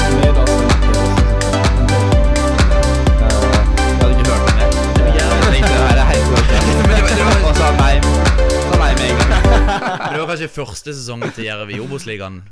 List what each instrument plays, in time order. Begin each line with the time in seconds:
Already playing: string section G3 B3 D4
0.00 detuned saw bass G1, supersaw synth B3 D4 G4 B4 G5, synth pluck G5
0.11 closed hi-hat
0.23 detuned saw bass G1, supersaw synth B3 D4 G4 B4 D5, synth pluck D5, kick, closed hi-hat
0.35 closed hi-hat
0.47 detuned saw bass G1, supersaw synth B3 D4 G4 B4 D5, synth pluck D5, finger snap, open hi-hat, ride
0.59 closed hi-hat
0.70 kick, clap, closed hi-hat
0.82 detuned saw bass G1, supersaw synth B3 D4 G4 B4 D5, synth pluck D5, closed hi-hat
0.94 open hi-hat, ride
1.06 closed hi-hat
1.18 detuned saw bass G1, supersaw synth B3 D4 G4 B4 D5, synth pluck D5, kick, clap, closed hi-hat
1.29 closed hi-hat
1.41 finger snap, open hi-hat, ride
1.53 detuned saw bass G2, supersaw synth B3 D4 G4 B4 E5, synth pluck E5, closed hi-hat
1.65 kick, clap, closed hi-hat
1.77 closed hi-hat
1.88 detuned saw bass G2, supersaw synth B3 D4 G4 B4 G5, synth pluck G5, finger snap, open hi-hat, ride
2.00 closed hi-hat
2.12 detuned saw bass C2, supersaw synth C4 D4 G4 C5 D5, string section C4, synth pluck D5, kick, closed hi-hat
2.24 closed hi-hat
2.36 detuned saw bass C2, supersaw synth C4 D4 G4 C5 D5, synth pluck D5, finger snap, open hi-hat, ride
2.48 closed hi-hat
2.59 kick, clap, closed hi-hat
2.71 detuned saw bass C2, supersaw synth C4 D4 G4 C5 D5, synth pluck D5, closed hi-hat
2.83 open hi-hat, ride
2.95 closed hi-hat
3.07 detuned saw bass C2, supersaw synth C4 D4 G4 C5 D5, synth pluck D5, kick, closed hi-hat
3.18 closed hi-hat
3.30 finger snap, open hi-hat, ride
3.42 detuned saw bass C2, supersaw synth C4 D4 G4 C5 D5, synth pluck D5, closed hi-hat
3.54 kick, clap, closed hi-hat
3.66 closed hi-hat
3.77 detuned saw bass C2, supersaw synth C4 D4 G4 C5 G5, synth pluck G5, finger snap, open hi-hat, ride
3.89 closed hi-hat
4.01 detuned saw bass C2, supersaw synth C4 D4 G4 C5 D5, synth pluck D5, kick, closed hi-hat
4.13 closed hi-hat
4.25 detuned saw bass C2, supersaw synth C4 D4 G4 C5 D5, synth pluck D5, finger snap, open hi-hat, ride
4.37 closed hi-hat
4.48 kick, clap, closed hi-hat
4.60 detuned saw bass C2, supersaw synth C4 D4 G4 C5 D5, synth pluck D5, closed hi-hat
4.72 open hi-hat, ride
4.84 closed hi-hat
4.96 detuned saw bass C2, supersaw synth C4 D4 G4 C5 D5, synth pluck D5, kick, closed hi-hat
5.07 closed hi-hat
5.19 finger snap, open hi-hat, ride
5.31 detuned saw bass C2, supersaw synth C4 D4 G4 C5 D5, synth pluck D5, closed hi-hat
5.43 kick, clap, closed hi-hat
5.55 closed hi-hat
5.66 detuned saw bass C2, supersaw synth C4 D4 G4 C5 G5, synth pluck G5, finger snap, open hi-hat, ride
5.78 closed hi-hat
5.90 detuned saw bass D2, string section F#3 A3 D4, supersaw synth A3 D4 F#4 A4 D5, synth pluck D5, kick, closed hi-hat
6.02 closed hi-hat
6.14 detuned saw bass D2, supersaw synth A3 D4 F#4 A4 C5, synth pluck C5, finger snap, open hi-hat, ride
6.26 closed hi-hat
6.37 kick, clap, closed hi-hat
6.49 detuned saw bass D2, supersaw synth A3 D4 F#4 A4 C5, synth pluck C5, closed hi-hat
6.61 open hi-hat, ride
6.73 closed hi-hat
6.84 detuned saw bass D2, supersaw synth A3 D4 F#4 A4 D5, synth pluck D5, kick, closed hi-hat
6.96 closed hi-hat
7.08 finger snap, open hi-hat, ride
7.20 detuned saw bass D2, supersaw synth A3 D4 F#4 A4 C5, synth pluck C5, closed hi-hat
7.32 kick, clap, closed hi-hat
7.44 closed hi-hat
7.55 detuned saw bass D2, supersaw synth A3 D4 F#4 A4 F#5, synth pluck F#5, finger snap, open hi-hat, ride
7.67 closed hi-hat
7.79 detuned saw bass D2, supersaw synth A3 D4 F#4 A4 D5, synth pluck D5, kick, closed hi-hat
7.91 closed hi-hat
8.03 detuned saw bass D2, supersaw synth A3 D4 F#4 A4 C5, synth pluck C5, finger snap, open hi-hat, ride
8.14 closed hi-hat
8.26 kick, clap, closed hi-hat
8.38 detuned saw bass D2, supersaw synth A3 D4 F#4 A4 C5, synth pluck C5, closed hi-hat
8.50 open hi-hat, ride
8.62 closed hi-hat
8.74 detuned saw bass D2, supersaw synth A3 D4 F#4 A4 D5, synth pluck D5, kick, clap, closed hi-hat
8.85 closed hi-hat
8.97 finger snap, open hi-hat, ride
9.09 detuned saw bass D2, supersaw synth A3 D4 F#4 A4 C5, synth pluck C5, closed hi-hat
9.21 kick, clap, closed hi-hat
9.33 closed hi-hat
9.44 detuned saw bass G1, string section G3 B3 D4, supersaw synth B3 D4 G4 B4 D5, synth pluck D5, kick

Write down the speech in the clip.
Med da Steinar Pedersen som trener. Den Pedersen var faktisk trener. Eh, jeg hadde ikke hørt om Jerv. jeg tenkte det her er helt uaktuelt. Men det var, det, var, og sa nei, sa nei med en gang. men det var kanskje første sesongen til Jerv i Obos-ligaen.